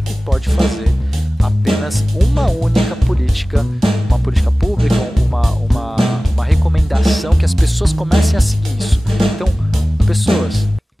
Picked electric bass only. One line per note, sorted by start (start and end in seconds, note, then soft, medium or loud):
0.00 0.31 G#1 medium
0.47 0.67 C#2 medium
0.86 0.97 C2 medium
1.00 1.14 C#2 medium
1.14 1.35 D#2 loud
1.40 1.68 G#2 loud
1.68 1.89 F2 medium
1.94 2.15 G#1 medium
2.21 2.53 B1 loud
2.61 2.82 A#1 medium
3.02 3.12 B1 medium
3.15 3.26 C#2 medium
3.29 3.57 F#1 medium
3.55 3.77 B2 loud
3.83 4.04 G#2 loud
4.10 4.31 B1 medium
4.36 4.68 C#2 loud
4.77 4.98 A#1 medium
5.17 5.27 B1 medium
5.30 5.41 C#2 medium
5.44 5.72 G#1 medium
5.70 5.91 C#3 loud
5.97 6.18 B2 medium
6.25 6.46 C#2 medium
6.51 6.83 D#2 loud
6.92 7.13 C#2 medium
7.32 7.43 D#2 medium
7.45 7.56 F2 medium
7.58 7.80 A#1 loud
7.85 8.06 D#3 medium
8.11 8.32 D#2 medium
8.39 8.91 G#1 medium
9.06 9.27 G#1 loud
9.46 9.57 F#1 medium
9.60 9.74 G#1 medium
9.73 9.94 D#2 loud
10.00 10.21 G#2 loud
10.26 10.48 F2 medium
10.54 10.75 G#1 medium